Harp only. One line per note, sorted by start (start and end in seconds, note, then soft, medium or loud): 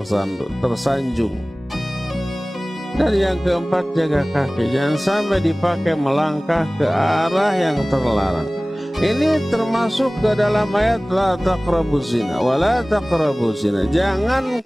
1.73 3.00 D#3 medium
1.94 3.00 F#3 medium
2.13 4.43 B3 medium
2.36 3.00 F#4 medium
2.76 3.00 F#5 medium
2.94 4.20 F3 medium
3.15 4.20 G#3 medium
3.34 4.54 C#4 medium
3.56 5.83 G#4 medium
3.97 5.47 G#5 medium
4.15 5.40 F#3 loud
4.37 5.56 A#3 medium
4.54 5.73 C#4 medium
4.75 6.87 A#4 medium
5.15 6.35 A#5 medium
5.35 6.53 D#3 medium
5.56 7.01 A#3 medium
5.74 8.16 C#4 medium
5.96 6.84 G4 medium
6.35 7.01 A#5 medium
6.54 7.81 D#3 medium
6.78 7.81 G#3 medium
6.95 9.43 B3 medium
7.18 8.39 G#4 medium
7.58 8.77 G#5 medium
7.75 9.01 E3 medium
7.99 9.01 G#3 medium
8.17 11.07 C#4 medium
8.39 10.66 G#4 medium
8.78 10.28 G#5 medium
8.96 10.21 C#3 medium
9.18 10.21 F#3 medium
9.37 10.62 A#3 medium
9.57 10.77 F#4 medium
9.97 11.19 F#5 medium
10.14 11.38 D#3 medium
10.37 11.44 F#3 medium
10.56 13.67 B3 medium
10.78 12.00 F#4 medium
11.20 12.81 F#5 medium
11.39 12.66 D#3 medium
11.62 12.66 G#3 medium
12.01 14.44 F#4 medium
12.41 13.91 G#5 medium
12.61 13.80 E3 medium
12.83 14.60 C#4 medium
13.22 14.60 G#4 medium
13.63 14.60 C#6 medium
13.81 14.60 E3 medium
14.03 14.60 A#3 medium
14.43 14.60 A#4 medium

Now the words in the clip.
tersanjung. Dan yang keempat jaga kaki. Jangan sampai dipakai melangkah ke arah yang terlarang. Ini termasuk ke dalam ayat la taqrabu zina wa la taqrabu zina. Jangan